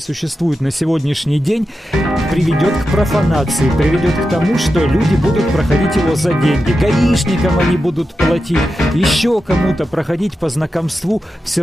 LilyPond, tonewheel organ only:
\new Staff \with { instrumentName = "Tonewheel organ" } { \time 4/4 \key f \minor \tempo 4 = 127 r1 | r16 <aes c' ees' g'>8 r8 <aes c' ees' aes'>8 r8. <bes des' f' aes'>8 r8. <bes des' f' aes'>16 | r8. <aes c' ees' g'>8 r8. <bes des' f' aes'>8 r8 <bes des' f' bes'>8 r8 | r16 <aes c' ees' g'>8 r8 <aes c' ees' g'>8 r8. <bes des' f' aes'>8 r8. <bes des' f' bes'>16 |
<c' ees' f'>16 r4 <c' ees' f'>16 r8 <bes des' ees'>16 r16 <bes des' ees'>16 r16 <bes des' ees'>16 r8. | <aes c' ees' g'>8 r2. r8 | }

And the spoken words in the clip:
существуют на сегодняшний день, приведет к профанации, приведет к тому, что люди будут проходить его за деньги. Гаишникам они будут платить, еще кому-то проходить по знакомству. Все